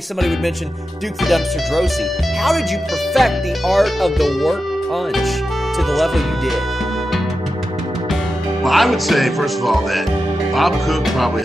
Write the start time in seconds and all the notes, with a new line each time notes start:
0.21 E2 E3 B3 D4 F#4 G4 B4, kick, closed hi-hat
0.55 closed hi-hat
0.88 closed hi-hat
1.19 B1 E3 B3 D4 G4, cross-stick, closed hi-hat
1.26 D5
1.54 closed hi-hat
1.59 E5
1.86 D5, kick, closed hi-hat
2.19 E2, kick, closed hi-hat
2.23 E5
2.52 closed hi-hat
2.85 D5, closed hi-hat
3.16 B1 E3 B3 D4 G4, cross-stick, closed hi-hat
3.51 closed hi-hat
3.55 B4
3.84 A4, closed hi-hat
4.15 E2 G#3 D#4 G4 C5, kick, closed hi-hat
4.20 G4
4.48 D4 G4 B4 F#5, closed hi-hat
4.82 closed hi-hat
5.14 B1 E3 B3 D4 G4, cross-stick, closed hi-hat
5.48 A4, closed hi-hat
5.81 B4, kick, closed hi-hat
6.13 B1 B2 F#3 A3 C4 D#4 E4 G4 B4 A#5, kick, snare
6.47 D#4 F#4 A4 B4, snare
6.80 high tom
7.12 F#2 B2 F#3 A3 D#4, mid tom
7.30 mid tom
7.46 mid tom
7.63 floor tom
7.78 floor tom
7.95 floor tom
8.10 E2 E3 G3 D4 F#4 G4 B4 D5 F#5, kick, crash
8.40 F#4 G4, ride
8.44 G4 B4 D5 F#5
8.76 G4 A4 B4 D5 G5, ride
9.08 E3 G3 D4 F#4 G4 B4 D5, snare, ride
9.12 F#5
9.38 F#4 G4 B4, ride
9.43 G4 D5 G5
9.73 G4 A4 B4 D5 E5, kick, ride
10.05 E2 G4 B4 D5 F#5, kick, ride
10.36 F#4 G4 B4 D5, ride
10.40 G4 F#5
10.72 B1 G4 A4 B4 D5 F#5, ride
11.05 E2 E3 G3 D4 F#4 G4 B4 D5 E5, snare, ride
11.37 G4 B4 D5 F#5, ride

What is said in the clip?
somebody would mention Duke the Dumpster Droese. How did you perfect the art of the work punch to the level you did? Well, I would say, first of all, that Bob Cook probably